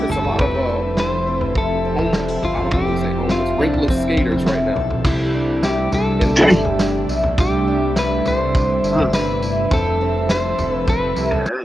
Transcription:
Already playing: ambient pad C3 G3 A3 D4 E4, twelve-string acoustic guitar G3 E4, clean electric guitar G4
0.10 analog synth bass G1, twelve-string acoustic guitar A4, clean electric guitar A4, floor tom
0.25 floor tom
0.38 analog synth bass F1, ambient pad F3 C4 G4 A4, twelve-string acoustic guitar C4, clean electric guitar B4, kick, floor tom
0.68 twelve-string acoustic guitar C4
0.97 twelve-string acoustic guitar E4, clean electric guitar C5, snare
1.27 twelve-string acoustic guitar C4
1.41 clean electric guitar B4, floor tom
1.55 twelve-string acoustic guitar E4, clean electric guitar A4, kick
1.85 twelve-string acoustic guitar C4
1.99 floor tom
2.13 twelve-string acoustic guitar D4, snare
2.29 twelve-string acoustic guitar E4
2.43 analog synth bass G1, clean electric guitar F4, twelve-string acoustic guitar A4, floor tom
2.57 floor tom
2.71 analog synth bass F1, twelve-string acoustic guitar C4, clean electric guitar G4, kick, floor tom
3.01 twelve-string acoustic guitar C4
3.29 twelve-string acoustic guitar E4, clean electric guitar F4, snare
3.59 analog synth bass C2, twelve-string acoustic guitar C4, clean electric guitar D4
3.74 floor tom
3.88 analog synth bass F1, clean electric guitar C4, twelve-string acoustic guitar E4, kick
4.17 twelve-string acoustic guitar C4, kick
4.32 floor tom
4.46 twelve-string acoustic guitar E4, snare
4.76 analog synth bass B1, twelve-string acoustic guitar A4, floor tom
4.91 floor tom
5.04 analog synth bass C2, ambient pad C3 G3 A3 D4 E5, twelve-string acoustic guitar G3, clean electric guitar E4, kick, floor tom, crash, tambourine
5.34 twelve-string acoustic guitar D4
5.63 twelve-string acoustic guitar E4, clean electric guitar G4, snare, tambourine
5.92 analog synth bass C2, twelve-string acoustic guitar A4, clean electric guitar A4, floor tom, tambourine
6.21 twelve-string acoustic guitar D4, kick, floor tom, tambourine
6.50 analog synth bass G1, twelve-string acoustic guitar E4, tambourine
6.65 floor tom
6.71 clean electric guitar G4
6.79 twelve-string acoustic guitar D4, snare, tambourine
7.09 analog synth bass B1, twelve-string acoustic guitar E4, tambourine
7.23 floor tom
7.38 analog synth bass C2, twelve-string acoustic guitar G3, clean electric guitar G4, kick, floor tom, tambourine
7.67 twelve-string acoustic guitar D4
7.96 twelve-string acoustic guitar E4, clean electric guitar B4, snare, tambourine
8.25 analog synth bass C2, twelve-string acoustic guitar A4, clean electric guitar C5, floor tom, tambourine
8.55 twelve-string acoustic guitar D4, kick, floor tom, tambourine
8.83 analog synth bass G1, twelve-string acoustic guitar E4, tambourine
8.98 floor tom
9.13 twelve-string acoustic guitar D4, clean electric guitar B4, snare, tambourine
9.42 twelve-string acoustic guitar E4, tambourine
9.71 analog synth bass F1, ambient pad F3 C4 G4 A4, twelve-string acoustic guitar C4, clean electric guitar A4, kick, floor tom, tambourine
10.01 twelve-string acoustic guitar C4
10.29 twelve-string acoustic guitar E4, clean electric guitar C5, snare, tambourine
10.59 analog synth bass F1, twelve-string acoustic guitar A4, floor tom, tambourine
10.74 clean electric guitar B4
10.88 twelve-string acoustic guitar C4, clean electric guitar B4, kick, floor tom, tambourine
11.17 analog synth bass C2, twelve-string acoustic guitar E4, tambourine
11.32 floor tom
11.36 clean electric guitar A4
11.46 twelve-string acoustic guitar C4, snare, tambourine

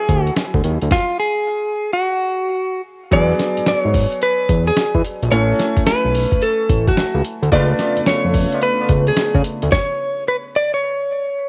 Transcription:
Already playing: grand piano F#3 C#4 E4 G#4, clean electric guitar G#4
0.09 analog synth bass D2, kick, closed hi-hat
0.27 closed hi-hat
0.36 snare, closed hi-hat
0.54 analog synth bass D2, kick
0.64 analog synth bass D#2, closed hi-hat
0.82 analog synth bass D2, closed hi-hat
0.91 clean electric guitar F4, kick, snare
1.20 clean electric guitar G#4
1.93 clean electric guitar F#4
3.11 analog synth bass E2, grand piano F#3 B3 D4 G#4, clean electric guitar D5, kick, closed hi-hat
3.39 snare, closed hi-hat
3.57 analog synth bass G#2, closed hi-hat
3.66 analog synth bass G#2, clean electric guitar D5, snare, closed hi-hat
3.79 clean electric guitar C#5
3.85 analog synth bass G#2
3.94 kick, open hi-hat
4.12 closed hi-hat
4.22 clean electric guitar B4, closed hi-hat
4.49 analog synth bass E2, kick, closed hi-hat
4.67 clean electric guitar G#4, closed hi-hat
4.77 snare, closed hi-hat
4.95 analog synth bass E3, kick
5.04 closed hi-hat
5.23 analog synth bass A#1, closed hi-hat
5.31 analog synth bass A1, grand piano A3 C#4 E4 A4, clean electric guitar C#5, closed hi-hat
5.59 snare, closed hi-hat
5.77 analog synth bass B1, kick, closed hi-hat
5.87 analog synth bass B1, clean electric guitar B4, snare, closed hi-hat
6.05 analog synth bass B1
6.15 open hi-hat
6.32 kick, closed hi-hat
6.42 clean electric guitar A4, closed hi-hat
6.69 analog synth bass A1, kick, closed hi-hat
6.87 clean electric guitar F#4, kick, closed hi-hat
6.97 analog synth bass C#2, snare, closed hi-hat
7.15 analog synth bass C#2
7.25 closed hi-hat
7.42 analog synth bass D2, closed hi-hat
7.52 analog synth bass C#2, analog synth pad C#3 A3 B3 D4 F4, grand piano A3 D4 F4 B4, horn section A3 B3 D4 F4, clean electric guitar D5, kick, closed hi-hat
7.79 horn section A3 B3 D4 F4, snare, closed hi-hat
7.97 analog synth bass F2, closed hi-hat
8.07 analog synth bass F2, clean electric guitar C#5, snare, closed hi-hat
8.25 analog synth bass F2
8.34 kick, open hi-hat
8.52 horn section A3 B3 D4 F4, closed hi-hat
8.62 clean electric guitar B4, closed hi-hat
8.80 horn section A3 B3 D4 F4
8.89 analog synth bass C#2, kick, closed hi-hat
9.07 clean electric guitar G#4, closed hi-hat
9.17 snare, closed hi-hat
9.35 analog synth bass C#3, kick
9.44 closed hi-hat
9.62 analog synth bass D2, closed hi-hat
9.72 clean electric guitar C#5, kick, snare
10.28 clean electric guitar B4
10.56 clean electric guitar D5
10.74 clean electric guitar C#5

